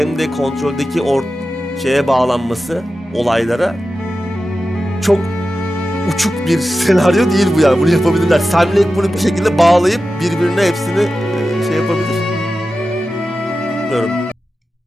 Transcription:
cello
Already playing: F#2 B3 D4 F#4
0.17 F2 C#4 G#4
0.62 B3
1.01 G#3 B4
1.45 C#4
1.86 G#3 B3
2.70 G#3
3.12 C#4
3.53 F#2 A3 B3
3.96 A4
4.35 A3 F#4
4.75 G#4
5.14 C#4 A4
5.93 C#4
6.32 B3 B4
6.71 F#2 F#4 A4
7.11 G#4
7.51 A3 F#4
7.92 A4
8.32 G#3 D#4 G#4
8.73 F#4
9.13 D4
9.92 A2 F#3 C#4 A4
10.33 C#4
10.73 C#4
11.13 F#4 B4
11.52 A3 C#5
11.92 E3
12.31 F#3 E4
12.70 A3 F#4 D5
13.10 B2 G#3 E4 E5
13.49 D4
13.89 B3

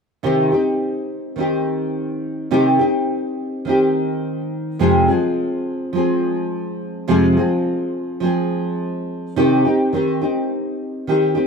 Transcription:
nylon-string guitar
0.23 C3 D#3 C4 D#4 G4
0.52 C4 D#4 G4
1.36 D#3 C4 D#4
1.40 G4
2.51 C3 D#3 C4 D#4 G4
2.79 C4 D#4 G4
3.65 D#3 C4 D#4
3.69 G4
4.79 F2 C3 F3 G#3 C4 G#4
5.08 F3 G#3 C4 G#4
5.93 F3 G#3 C4
5.97 G#4
7.08 F2 C3 F3 G#3 C4 G#4
7.37 F3 G#3 C4 G#4
8.20 F3 G#3 C4
8.25 G#4
9.36 C3 D#3 C4 D#4 G4
9.65 C4 D#4 G4
9.93 D#3 C4 D#4 G4
10.22 C4 D#4 G4
11.07 D#3 C4 D#4 G4
11.35 C4 D#4 G4

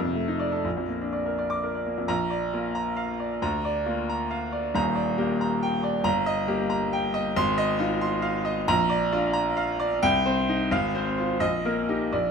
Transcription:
grand piano
Already playing: F2
0.05 C3
0.15 A3
0.28 D#4
0.40 D5
0.52 A4
0.65 A#1
0.77 F2
0.89 A#3
1.01 D4
1.12 D5
1.26 A#4
1.38 D5
1.50 D6
1.64 A#4
1.75 D5
1.86 A#3
1.98 F2
2.08 A#1 A#5
2.30 D5
2.53 A#3 F4
2.75 A#5
2.97 F5
3.20 D5
3.42 D2 A#5
3.65 D5
3.86 A#3 F4
4.09 A#5
4.31 F5
4.52 D5
4.75 D#1 D#2 A#5
4.95 D5
5.18 A#3 G4
5.41 A#5
5.63 G5
5.83 D5
6.04 G1 A#5
6.26 D#5
6.48 A#3 G4
6.70 A#5
6.93 G5
7.14 D#5
7.36 G#1 C6
7.58 D#5
7.79 D#4 F4
8.01 C6
8.22 F5
8.45 D#5
8.68 A#1 A#5
8.90 D5
9.12 D4 F4
9.33 A#5
9.57 F5
9.80 D5
10.03 C2 G5
10.26 C4 C5
10.49 D#4
10.71 G#1 F5
10.95 C4 C5
11.18 F4
11.40 A#1 D#5
11.65 A#3 A#4
11.89 D#4 G4
12.12 A#1 D5

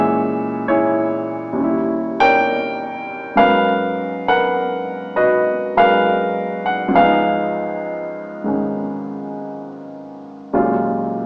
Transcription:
upright piano
Already playing: A#2 E3 G#3 C#4 G#4 C#5 E5
0.68 E4 G#4 C#5
1.53 D#2 C#3
1.61 G3 E4
2.20 A#4 C#5 G5
3.36 G#2 F#3 B3 C#4 A#4 B4 F5
4.28 A#4 B4 F#5
5.16 F#4 B4 D#5
5.75 F#3 G#3 A#4 B4 F5
6.66 F#5
6.88 C#2 G#2
6.94 F3 B3 G#4 B4 F5
7.00 D#4
8.44 G#2 D#3 G#3 C#4
10.53 D#2 A#2 F#3 G#3 C#4 F4

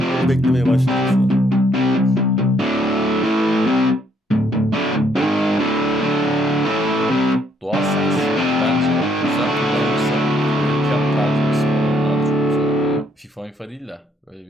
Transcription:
overdriven electric guitar
0.00 F2 C3 F3
0.22 F2 C3
0.44 F2 C3
0.65 F2 C3
0.87 C3 G3 C4
1.08 C3 G3
1.30 C3 G3
1.52 C3 G3
1.74 C3 G3 C4
1.95 C3 G3
2.17 C3 G3
2.38 C3 G3
2.59 D2 A2 D3
3.23 A2 E3 A3
3.66 C3 G3 C4
4.31 D2 A2
4.53 D2 A2
4.73 D2 A2 D3
4.94 D2 A2
5.15 G#2 D#3 G#3
5.58 D2 A2 D3
6.01 D2 A2 D3
6.65 A2 E3 A3
7.09 C3 G3 C4
7.73 G2 D3 G3
8.16 D2 A2 D3
8.36 F2 C3 F3
9.01 G#2 D#3 G#3
9.23 D2 A2 D3
9.44 D2 A2 D3 A3 F#4

